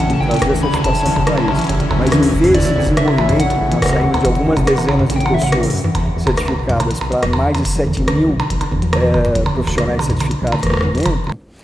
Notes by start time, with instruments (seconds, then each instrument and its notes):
Already playing: detuned saw bass A1, analog synth pad D3 F#3 C#4 E4 A4
0.00 soft synth lead F#5
0.10 synth arpeggio sound C#3, soft synth lead A5, closed hi-hat
0.20 detuned saw bass A1, synth arpeggio sound D3, soft synth lead G5
0.31 synth arpeggio sound C#3, closed hi-hat
0.34 closed hi-hat
0.37 closed hi-hat
0.39 detuned saw bass D2, synth arpeggio sound C#3, kick, cross-stick, closed hi-hat
0.42 closed hi-hat
0.52 synth arpeggio sound E3
0.63 synth arpeggio sound C#3, soft synth lead B5
0.74 detuned saw bass D2, synth arpeggio sound D3, closed hi-hat, percussion blips
0.84 synth arpeggio sound C#3, soft synth lead A5, kick, closed hi-hat
0.95 synth arpeggio sound C#3, closed hi-hat
1.06 detuned saw bass D2, synth arpeggio sound E3, open hi-hat
1.16 detuned saw bass A1, synth arpeggio sound C#3, kick, percussion blips
1.27 synth arpeggio sound D3, cross-stick, closed hi-hat
1.37 synth arpeggio sound C#3, percussion blips
1.48 detuned saw bass A1, synth arpeggio sound C#3, percussion blips
1.59 synth arpeggio sound E3, closed hi-hat
1.61 closed hi-hat
1.64 closed hi-hat
1.67 detuned saw bass A1, synth arpeggio sound C#3, kick, closed hi-hat
1.69 closed hi-hat
1.72 closed hi-hat
1.75 closed hi-hat
1.77 synth arpeggio sound D3, closed hi-hat
1.80 closed hi-hat
1.91 detuned saw bass D2, synth arpeggio sound C#3, kick, percussion blips
2.01 synth arpeggio sound C#3
2.07 closed hi-hat
2.12 synth arpeggio sound E3, cross-stick, closed hi-hat
2.23 synth arpeggio sound C#3, open hi-hat
2.33 synth arpeggio sound D3, kick
2.44 synth arpeggio sound C#3, mid tom, open hi-hat
2.47 mid tom
2.51 detuned saw bass D2, synth arpeggio sound C#3, soft synth lead D5, kick, closed hi-hat, mid tom
2.55 mid tom
2.58 mid tom
2.62 synth arpeggio sound E3, closed hi-hat, mid tom
2.76 detuned saw bass D2, synth arpeggio sound C#3, soft synth lead D5
2.86 detuned saw bass A1, synth arpeggio sound D3, kick
2.97 synth arpeggio sound C#3, soft synth lead E5, cross-stick, closed hi-hat
3.08 synth arpeggio sound C#3, percussion blips
3.18 detuned saw bass A1, synth arpeggio sound E3, percussion blips
3.29 synth arpeggio sound C#3, closed hi-hat, mid tom
3.40 synth arpeggio sound D3, soft synth lead F#5, closed hi-hat
3.50 synth arpeggio sound C#3, closed hi-hat
3.61 detuned saw bass A1, synth arpeggio sound C#3
3.72 synth arpeggio sound E3, closed hi-hat
3.82 detuned saw bass D2, synth arpeggio sound C#3, kick, cross-stick, closed hi-hat
3.86 cross-stick
3.89 synth arpeggio sound D3, cross-stick
3.93 cross-stick
3.96 cross-stick
4.00 synth arpeggio sound C#3, cross-stick
4.14 detuned saw bass D2, synth arpeggio sound C#3, closed hi-hat, percussion blips
4.25 synth arpeggio sound E3, kick, closed hi-hat
4.35 synth arpeggio sound C#3, closed hi-hat
4.46 detuned saw bass D2, synth arpeggio sound D3
4.57 detuned saw bass A1, synth arpeggio sound C#3, kick, closed hi-hat, percussion blips
4.67 synth arpeggio sound C#3, cross-stick, closed hi-hat
4.78 synth arpeggio sound E3, percussion blips
4.89 detuned saw bass A1, synth arpeggio sound C#3, percussion blips
4.99 synth arpeggio sound D3, mid tom
5.10 detuned saw bass A1, synth arpeggio sound C#3, closed hi-hat
5.16 soft synth lead G5
5.21 synth arpeggio sound C#3, closed hi-hat
5.25 soft synth lead F#5, percussion blips
5.31 detuned saw bass D1, synth arpeggio sound E3, soft synth lead E5
5.42 detuned saw bass A1, synth arpeggio sound C#3, soft synth lead F#5, closed hi-hat
5.52 synth arpeggio sound D3, cross-stick, closed hi-hat
5.63 synth arpeggio sound C#3, open hi-hat
5.70 detuned saw bass F#2, synth arpeggio sound C#3, open hi-hat
5.77 open hi-hat
5.84 synth arpeggio sound E3, mid tom
5.95 detuned saw bass E2, synth arpeggio sound D3, kick, closed hi-hat, percussion blips
6.06 synth arpeggio sound D3
6.16 detuned saw bass E2, synth arpeggio sound F#3
6.27 detuned saw bass D2, synth arpeggio sound D3, kick, closed hi-hat, percussion blips
6.37 synth arpeggio sound E3, cross-stick, closed hi-hat
6.48 synth arpeggio sound D3, percussion blips
6.59 detuned saw bass B1, synth arpeggio sound D3
6.69 synth arpeggio sound F#3, closed hi-hat, mid tom
6.80 synth arpeggio sound D3, closed hi-hat, percussion blips
6.91 synth arpeggio sound E3, closed hi-hat
7.01 detuned saw bass B1, synth arpeggio sound D3, percussion blips
7.12 synth arpeggio sound D3, closed hi-hat
7.23 detuned saw bass E2, synth arpeggio sound F#3, kick, cross-stick, closed hi-hat
7.25 kick
7.28 kick
7.31 kick
7.33 synth arpeggio sound D3, kick, percussion blips
7.41 synth arpeggio sound E3, kick
7.55 detuned saw bass E2, synth arpeggio sound D3, closed hi-hat, percussion blips
7.65 synth arpeggio sound D3, kick, closed hi-hat
7.76 synth arpeggio sound F#3
7.86 detuned saw bass E2, synth arpeggio sound D3
7.97 detuned saw bass D2, synth arpeggio sound E3, kick, closed hi-hat
8.08 synth arpeggio sound D3, cross-stick, closed hi-hat, percussion blips
8.18 synth arpeggio sound D3
8.29 detuned saw bass B1, synth arpeggio sound F#3
8.40 synth arpeggio sound D3, closed hi-hat, percussion blips
8.50 detuned saw bass B1, synth arpeggio sound E3, kick, closed hi-hat
8.61 synth arpeggio sound D3, closed hi-hat, percussion blips
8.71 detuned saw bass E2, synth arpeggio sound D3, kick
8.82 synth arpeggio sound F#3, closed hi-hat
8.93 synth arpeggio sound D3, cross-stick, closed hi-hat, percussion blips
9.03 synth arpeggio sound E3
9.14 synth arpeggio sound D3, kick, percussion blips
9.25 synth arpeggio sound D3, closed hi-hat, mid tom
9.35 detuned saw bass E2, synth arpeggio sound F#3, kick, closed hi-hat
9.46 synth arpeggio sound D3, percussion blips
9.57 detuned saw bass E2, synth arpeggio sound E3
9.67 detuned saw bass D2, synth arpeggio sound D3, kick, closed hi-hat, percussion blips
9.70 kick
9.73 kick
9.75 kick
9.78 synth arpeggio sound D3, kick, cross-stick, closed hi-hat
9.81 kick
9.83 kick
9.86 synth arpeggio sound F#3, kick
9.99 detuned saw bass B1, synth arpeggio sound D3, percussion blips
10.10 synth arpeggio sound E3, closed hi-hat, mid tom
10.20 synth arpeggio sound D3, closed hi-hat, percussion blips
10.31 synth arpeggio sound D3, closed hi-hat
10.42 detuned saw bass B1, synth arpeggio sound F#3
10.47 closed hi-hat
10.52 synth arpeggio sound D3, percussion blips
10.63 detuned saw bass E2, kick, cross-stick, closed hi-hat
10.67 cross-stick
10.70 cross-stick
10.74 synth arpeggio sound D3, cross-stick, percussion blips
10.77 cross-stick
10.81 synth arpeggio sound D3, cross-stick
10.95 detuned saw bass E2, synth arpeggio sound F#3, closed hi-hat
10.98 closed hi-hat
11.00 closed hi-hat
11.03 kick, closed hi-hat
11.06 synth arpeggio sound D3, closed hi-hat, percussion blips
11.16 synth arpeggio sound E3
11.27 detuned saw bass E2, synth arpeggio sound D3, percussion blips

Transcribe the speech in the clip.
em trazer a certificação para o país, mas em ver esse desenvolvimento, que nós saímos de algumas dezenas de pessoas certificadas para mais de 7 mil uh, profissionais certificados no momento,